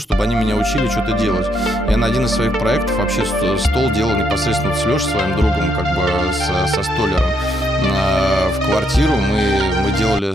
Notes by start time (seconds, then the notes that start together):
0.12 G1 G3 A#3 D4 F4 D5 F5
0.56 F5
0.78 C5
0.89 F5
1.11 D5
1.55 F5
1.66 A4
1.88 G1 D5
2.32 D5
2.54 A4
2.65 D5
2.87 C5
3.20 A4
3.32 D5
3.64 D2 D3 A4 F5
4.09 F5
4.31 D5
4.42 F5
4.64 D5
5.08 F5
5.19 C5
5.41 D2 F5
5.85 F5
6.07 A4
6.18 F5
6.40 G5
6.73 A4
6.84 A5
7.17 C2 C3 C4 D#4 G4 D#5
7.62 D#5
7.84 D5
7.95 D#5
8.17 D5
8.61 D#5
8.72 A#4
8.94 C2 G5 A5
9.38 G5
9.60 A#4
9.71 G5
9.93 F5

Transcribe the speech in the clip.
чтобы они меня учили что-то делать. Я на один из своих проектов вообще стол делал непосредственно вот с Лешей, своим другом, как бы со, со столером. в квартиру мы, мы делали